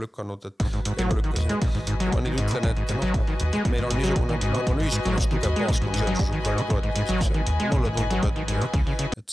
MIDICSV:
0, 0, Header, 1, 5, 480
1, 0, Start_track
1, 0, Key_signature, 5, "minor"
1, 0, Tempo, 508475
1, 565, Time_signature, 4, 2, 24, 8
1, 8625, End_track
2, 0, Start_track
2, 0, Title_t, "String section"
2, 0, Program_c, 0, 48
2, 567, Note_on_c, 0, 66, 71
2, 624, Note_on_c, 0, 71, 72
2, 1156, Note_on_c, 0, 75, 76
2, 1636, Note_on_c, 0, 80, 65
2, 8246, Note_on_c, 0, 64, 79
2, 8625, Note_off_c, 0, 64, 0
2, 8625, Note_off_c, 0, 66, 0
2, 8625, Note_off_c, 0, 71, 0
2, 8625, Note_off_c, 0, 75, 0
2, 8625, Note_off_c, 0, 80, 0
2, 8625, End_track
3, 0, Start_track
3, 0, Title_t, "Acid bass"
3, 0, Program_c, 1, 38
3, 566, Note_on_c, 1, 44, 81
3, 634, Note_off_c, 1, 44, 0
3, 691, Note_on_c, 1, 44, 69
3, 754, Note_off_c, 1, 44, 0
3, 805, Note_on_c, 1, 44, 75
3, 874, Note_off_c, 1, 44, 0
3, 930, Note_on_c, 1, 54, 98
3, 1046, Note_on_c, 1, 44, 77
3, 1060, Note_off_c, 1, 54, 0
3, 1114, Note_off_c, 1, 44, 0
3, 1170, Note_on_c, 1, 51, 77
3, 1233, Note_off_c, 1, 51, 0
3, 1285, Note_on_c, 1, 32, 97
3, 1327, Note_off_c, 1, 32, 0
3, 1410, Note_on_c, 1, 56, 69
3, 1505, Note_off_c, 1, 56, 0
3, 1524, Note_on_c, 1, 46, 80
3, 1594, Note_off_c, 1, 46, 0
3, 1649, Note_on_c, 1, 44, 97
3, 1688, Note_off_c, 1, 44, 0
3, 1765, Note_on_c, 1, 44, 76
3, 1834, Note_off_c, 1, 44, 0
3, 1889, Note_on_c, 1, 54, 96
3, 2006, Note_on_c, 1, 56, 80
3, 2020, Note_off_c, 1, 54, 0
3, 2047, Note_off_c, 1, 56, 0
3, 2131, Note_on_c, 1, 51, 75
3, 2194, Note_off_c, 1, 51, 0
3, 2246, Note_on_c, 1, 44, 73
3, 2371, Note_on_c, 1, 49, 79
3, 2385, Note_off_c, 1, 44, 0
3, 2409, Note_off_c, 1, 49, 0
3, 2487, Note_on_c, 1, 44, 78
3, 2555, Note_off_c, 1, 44, 0
3, 2611, Note_on_c, 1, 44, 71
3, 2674, Note_off_c, 1, 44, 0
3, 2727, Note_on_c, 1, 44, 73
3, 2795, Note_off_c, 1, 44, 0
3, 2852, Note_on_c, 1, 54, 95
3, 2967, Note_on_c, 1, 44, 80
3, 2981, Note_off_c, 1, 54, 0
3, 3035, Note_off_c, 1, 44, 0
3, 3092, Note_on_c, 1, 51, 78
3, 3154, Note_off_c, 1, 51, 0
3, 3208, Note_on_c, 1, 32, 97
3, 3248, Note_off_c, 1, 32, 0
3, 3332, Note_on_c, 1, 56, 73
3, 3426, Note_off_c, 1, 56, 0
3, 3446, Note_on_c, 1, 46, 82
3, 3515, Note_off_c, 1, 46, 0
3, 3570, Note_on_c, 1, 44, 99
3, 3608, Note_off_c, 1, 44, 0
3, 3686, Note_on_c, 1, 44, 75
3, 3754, Note_off_c, 1, 44, 0
3, 3810, Note_on_c, 1, 54, 92
3, 3925, Note_on_c, 1, 56, 74
3, 3939, Note_off_c, 1, 54, 0
3, 3967, Note_off_c, 1, 56, 0
3, 4049, Note_on_c, 1, 51, 79
3, 4113, Note_off_c, 1, 51, 0
3, 4165, Note_on_c, 1, 44, 73
3, 4291, Note_on_c, 1, 49, 74
3, 4305, Note_off_c, 1, 44, 0
3, 4329, Note_off_c, 1, 49, 0
3, 4406, Note_on_c, 1, 44, 76
3, 4475, Note_off_c, 1, 44, 0
3, 4530, Note_on_c, 1, 44, 68
3, 4594, Note_off_c, 1, 44, 0
3, 4646, Note_on_c, 1, 44, 76
3, 4714, Note_off_c, 1, 44, 0
3, 4769, Note_on_c, 1, 54, 98
3, 4886, Note_on_c, 1, 44, 82
3, 4900, Note_off_c, 1, 54, 0
3, 4954, Note_off_c, 1, 44, 0
3, 5010, Note_on_c, 1, 51, 79
3, 5074, Note_off_c, 1, 51, 0
3, 5125, Note_on_c, 1, 32, 95
3, 5167, Note_off_c, 1, 32, 0
3, 5250, Note_on_c, 1, 56, 71
3, 5346, Note_off_c, 1, 56, 0
3, 5365, Note_on_c, 1, 46, 81
3, 5434, Note_off_c, 1, 46, 0
3, 5490, Note_on_c, 1, 44, 93
3, 5528, Note_off_c, 1, 44, 0
3, 5606, Note_on_c, 1, 44, 75
3, 5674, Note_off_c, 1, 44, 0
3, 5730, Note_on_c, 1, 54, 96
3, 5847, Note_on_c, 1, 56, 76
3, 5861, Note_off_c, 1, 54, 0
3, 5887, Note_off_c, 1, 56, 0
3, 5971, Note_on_c, 1, 51, 77
3, 6034, Note_off_c, 1, 51, 0
3, 6086, Note_on_c, 1, 44, 74
3, 6210, Note_on_c, 1, 49, 77
3, 6224, Note_off_c, 1, 44, 0
3, 6248, Note_off_c, 1, 49, 0
3, 6326, Note_on_c, 1, 44, 76
3, 6394, Note_off_c, 1, 44, 0
3, 6449, Note_on_c, 1, 44, 71
3, 6513, Note_off_c, 1, 44, 0
3, 6565, Note_on_c, 1, 44, 74
3, 6634, Note_off_c, 1, 44, 0
3, 6690, Note_on_c, 1, 54, 97
3, 6806, Note_on_c, 1, 44, 83
3, 6820, Note_off_c, 1, 54, 0
3, 6874, Note_off_c, 1, 44, 0
3, 6931, Note_on_c, 1, 51, 76
3, 6994, Note_off_c, 1, 51, 0
3, 7046, Note_on_c, 1, 32, 94
3, 7087, Note_off_c, 1, 32, 0
3, 7171, Note_on_c, 1, 56, 73
3, 7266, Note_off_c, 1, 56, 0
3, 7285, Note_on_c, 1, 46, 84
3, 7354, Note_off_c, 1, 46, 0
3, 7410, Note_on_c, 1, 44, 96
3, 7448, Note_off_c, 1, 44, 0
3, 7526, Note_on_c, 1, 44, 78
3, 7594, Note_off_c, 1, 44, 0
3, 7650, Note_on_c, 1, 54, 94
3, 7765, Note_on_c, 1, 56, 81
3, 7780, Note_off_c, 1, 54, 0
3, 7807, Note_off_c, 1, 56, 0
3, 7890, Note_on_c, 1, 51, 77
3, 7954, Note_off_c, 1, 51, 0
3, 8005, Note_on_c, 1, 44, 72
3, 8130, Note_on_c, 1, 49, 76
3, 8144, Note_off_c, 1, 44, 0
3, 8168, Note_off_c, 1, 49, 0
3, 8245, Note_on_c, 1, 49, 77
3, 8314, Note_off_c, 1, 49, 0
3, 8370, Note_on_c, 1, 49, 73
3, 8434, Note_off_c, 1, 49, 0
3, 8486, Note_on_c, 1, 49, 75
3, 8554, Note_off_c, 1, 49, 0
3, 8625, End_track
4, 0, Start_track
4, 0, Title_t, "Sub bass"
4, 0, Program_c, 2, 38
4, 565, Note_on_c, 2, 32, 96
4, 668, Note_off_c, 2, 32, 0
4, 929, Note_on_c, 2, 32, 84
4, 1253, Note_off_c, 2, 32, 0
4, 1285, Note_on_c, 2, 39, 82
4, 1388, Note_off_c, 2, 39, 0
4, 1650, Note_on_c, 2, 32, 88
4, 1973, Note_off_c, 2, 32, 0
4, 2005, Note_on_c, 2, 32, 85
4, 2335, Note_off_c, 2, 32, 0
4, 2485, Note_on_c, 2, 32, 96
4, 2588, Note_off_c, 2, 32, 0
4, 2850, Note_on_c, 2, 32, 84
4, 3173, Note_off_c, 2, 32, 0
4, 3205, Note_on_c, 2, 39, 84
4, 3308, Note_off_c, 2, 39, 0
4, 3570, Note_on_c, 2, 32, 90
4, 3894, Note_off_c, 2, 32, 0
4, 3925, Note_on_c, 2, 32, 90
4, 4255, Note_off_c, 2, 32, 0
4, 4406, Note_on_c, 2, 32, 98
4, 4509, Note_off_c, 2, 32, 0
4, 4771, Note_on_c, 2, 32, 88
4, 5094, Note_off_c, 2, 32, 0
4, 5126, Note_on_c, 2, 39, 77
4, 5229, Note_off_c, 2, 39, 0
4, 5491, Note_on_c, 2, 32, 88
4, 5814, Note_off_c, 2, 32, 0
4, 5846, Note_on_c, 2, 32, 91
4, 6175, Note_off_c, 2, 32, 0
4, 6325, Note_on_c, 2, 32, 92
4, 6428, Note_off_c, 2, 32, 0
4, 6690, Note_on_c, 2, 32, 85
4, 7013, Note_off_c, 2, 32, 0
4, 7046, Note_on_c, 2, 39, 82
4, 7149, Note_off_c, 2, 39, 0
4, 7410, Note_on_c, 2, 32, 84
4, 7734, Note_off_c, 2, 32, 0
4, 7765, Note_on_c, 2, 32, 89
4, 8095, Note_off_c, 2, 32, 0
4, 8245, Note_on_c, 2, 37, 102
4, 8348, Note_off_c, 2, 37, 0
4, 8625, End_track
5, 0, Start_track
5, 0, Title_t, "Drums"
5, 565, Note_on_c, 9, 36, 106
5, 565, Note_on_c, 9, 42, 52
5, 659, Note_off_c, 9, 36, 0
5, 660, Note_off_c, 9, 42, 0
5, 690, Note_on_c, 9, 42, 24
5, 785, Note_off_c, 9, 42, 0
5, 806, Note_on_c, 9, 42, 83
5, 900, Note_off_c, 9, 42, 0
5, 930, Note_on_c, 9, 42, 51
5, 1025, Note_off_c, 9, 42, 0
5, 1045, Note_on_c, 9, 36, 116
5, 1045, Note_on_c, 9, 42, 51
5, 1139, Note_off_c, 9, 42, 0
5, 1140, Note_off_c, 9, 36, 0
5, 1170, Note_on_c, 9, 42, 28
5, 1264, Note_off_c, 9, 42, 0
5, 1285, Note_on_c, 9, 42, 92
5, 1379, Note_off_c, 9, 42, 0
5, 1409, Note_on_c, 9, 42, 49
5, 1504, Note_off_c, 9, 42, 0
5, 1525, Note_on_c, 9, 36, 114
5, 1525, Note_on_c, 9, 42, 53
5, 1619, Note_off_c, 9, 36, 0
5, 1619, Note_off_c, 9, 42, 0
5, 1650, Note_on_c, 9, 42, 26
5, 1744, Note_off_c, 9, 42, 0
5, 1765, Note_on_c, 9, 42, 89
5, 1859, Note_off_c, 9, 42, 0
5, 1890, Note_on_c, 9, 42, 50
5, 1984, Note_off_c, 9, 42, 0
5, 2005, Note_on_c, 9, 36, 110
5, 2006, Note_on_c, 9, 42, 52
5, 2099, Note_off_c, 9, 36, 0
5, 2100, Note_off_c, 9, 42, 0
5, 2130, Note_on_c, 9, 42, 23
5, 2224, Note_off_c, 9, 42, 0
5, 2244, Note_on_c, 9, 42, 89
5, 2338, Note_off_c, 9, 42, 0
5, 2369, Note_on_c, 9, 42, 51
5, 2463, Note_off_c, 9, 42, 0
5, 2485, Note_on_c, 9, 36, 121
5, 2485, Note_on_c, 9, 42, 51
5, 2579, Note_off_c, 9, 36, 0
5, 2580, Note_off_c, 9, 42, 0
5, 2610, Note_on_c, 9, 42, 25
5, 2705, Note_off_c, 9, 42, 0
5, 2726, Note_on_c, 9, 42, 86
5, 2820, Note_off_c, 9, 42, 0
5, 2850, Note_on_c, 9, 42, 47
5, 2944, Note_off_c, 9, 42, 0
5, 2965, Note_on_c, 9, 36, 119
5, 2966, Note_on_c, 9, 42, 50
5, 3060, Note_off_c, 9, 36, 0
5, 3060, Note_off_c, 9, 42, 0
5, 3091, Note_on_c, 9, 42, 26
5, 3185, Note_off_c, 9, 42, 0
5, 3206, Note_on_c, 9, 42, 87
5, 3300, Note_off_c, 9, 42, 0
5, 3331, Note_on_c, 9, 42, 47
5, 3425, Note_off_c, 9, 42, 0
5, 3445, Note_on_c, 9, 36, 111
5, 3446, Note_on_c, 9, 42, 51
5, 3540, Note_off_c, 9, 36, 0
5, 3541, Note_off_c, 9, 42, 0
5, 3571, Note_on_c, 9, 42, 25
5, 3665, Note_off_c, 9, 42, 0
5, 3686, Note_on_c, 9, 42, 83
5, 3781, Note_off_c, 9, 42, 0
5, 3811, Note_on_c, 9, 42, 50
5, 3905, Note_off_c, 9, 42, 0
5, 3925, Note_on_c, 9, 36, 120
5, 3926, Note_on_c, 9, 42, 50
5, 4020, Note_off_c, 9, 36, 0
5, 4020, Note_off_c, 9, 42, 0
5, 4051, Note_on_c, 9, 42, 25
5, 4145, Note_off_c, 9, 42, 0
5, 4166, Note_on_c, 9, 42, 88
5, 4261, Note_off_c, 9, 42, 0
5, 4291, Note_on_c, 9, 42, 47
5, 4385, Note_off_c, 9, 42, 0
5, 4406, Note_on_c, 9, 36, 116
5, 4407, Note_on_c, 9, 42, 50
5, 4500, Note_off_c, 9, 36, 0
5, 4501, Note_off_c, 9, 42, 0
5, 4532, Note_on_c, 9, 42, 23
5, 4626, Note_off_c, 9, 42, 0
5, 4647, Note_on_c, 9, 42, 80
5, 4741, Note_off_c, 9, 42, 0
5, 4771, Note_on_c, 9, 42, 47
5, 4866, Note_off_c, 9, 42, 0
5, 4886, Note_on_c, 9, 36, 115
5, 4887, Note_on_c, 9, 42, 49
5, 4980, Note_off_c, 9, 36, 0
5, 4981, Note_off_c, 9, 42, 0
5, 5011, Note_on_c, 9, 42, 25
5, 5106, Note_off_c, 9, 42, 0
5, 5127, Note_on_c, 9, 42, 84
5, 5221, Note_off_c, 9, 42, 0
5, 5251, Note_on_c, 9, 42, 48
5, 5345, Note_off_c, 9, 42, 0
5, 5366, Note_on_c, 9, 36, 110
5, 5366, Note_on_c, 9, 42, 50
5, 5460, Note_off_c, 9, 36, 0
5, 5461, Note_off_c, 9, 42, 0
5, 5491, Note_on_c, 9, 42, 24
5, 5586, Note_off_c, 9, 42, 0
5, 5606, Note_on_c, 9, 42, 83
5, 5700, Note_off_c, 9, 42, 0
5, 5731, Note_on_c, 9, 42, 47
5, 5825, Note_off_c, 9, 42, 0
5, 5846, Note_on_c, 9, 36, 122
5, 5846, Note_on_c, 9, 42, 44
5, 5940, Note_off_c, 9, 36, 0
5, 5941, Note_off_c, 9, 42, 0
5, 5971, Note_on_c, 9, 42, 23
5, 6066, Note_off_c, 9, 42, 0
5, 6087, Note_on_c, 9, 42, 88
5, 6181, Note_off_c, 9, 42, 0
5, 6211, Note_on_c, 9, 42, 49
5, 6306, Note_off_c, 9, 42, 0
5, 6326, Note_on_c, 9, 36, 117
5, 6327, Note_on_c, 9, 42, 49
5, 6420, Note_off_c, 9, 36, 0
5, 6421, Note_off_c, 9, 42, 0
5, 6451, Note_on_c, 9, 42, 22
5, 6546, Note_off_c, 9, 42, 0
5, 6566, Note_on_c, 9, 42, 79
5, 6660, Note_off_c, 9, 42, 0
5, 6691, Note_on_c, 9, 42, 47
5, 6785, Note_off_c, 9, 42, 0
5, 6806, Note_on_c, 9, 36, 115
5, 6807, Note_on_c, 9, 42, 47
5, 6900, Note_off_c, 9, 36, 0
5, 6902, Note_off_c, 9, 42, 0
5, 6932, Note_on_c, 9, 42, 25
5, 7026, Note_off_c, 9, 42, 0
5, 7047, Note_on_c, 9, 42, 82
5, 7141, Note_off_c, 9, 42, 0
5, 7172, Note_on_c, 9, 42, 45
5, 7266, Note_off_c, 9, 42, 0
5, 7286, Note_on_c, 9, 36, 115
5, 7288, Note_on_c, 9, 42, 49
5, 7380, Note_off_c, 9, 36, 0
5, 7382, Note_off_c, 9, 42, 0
5, 7412, Note_on_c, 9, 42, 23
5, 7507, Note_off_c, 9, 42, 0
5, 7527, Note_on_c, 9, 42, 78
5, 7621, Note_off_c, 9, 42, 0
5, 7652, Note_on_c, 9, 42, 47
5, 7746, Note_off_c, 9, 42, 0
5, 7766, Note_on_c, 9, 36, 117
5, 7767, Note_on_c, 9, 42, 48
5, 7860, Note_off_c, 9, 36, 0
5, 7861, Note_off_c, 9, 42, 0
5, 7892, Note_on_c, 9, 42, 23
5, 7986, Note_off_c, 9, 42, 0
5, 8007, Note_on_c, 9, 42, 84
5, 8102, Note_off_c, 9, 42, 0
5, 8132, Note_on_c, 9, 42, 45
5, 8226, Note_off_c, 9, 42, 0
5, 8245, Note_on_c, 9, 36, 115
5, 8247, Note_on_c, 9, 42, 47
5, 8340, Note_off_c, 9, 36, 0
5, 8341, Note_off_c, 9, 42, 0
5, 8371, Note_on_c, 9, 42, 24
5, 8466, Note_off_c, 9, 42, 0
5, 8486, Note_on_c, 9, 42, 78
5, 8580, Note_off_c, 9, 42, 0
5, 8625, End_track
0, 0, End_of_file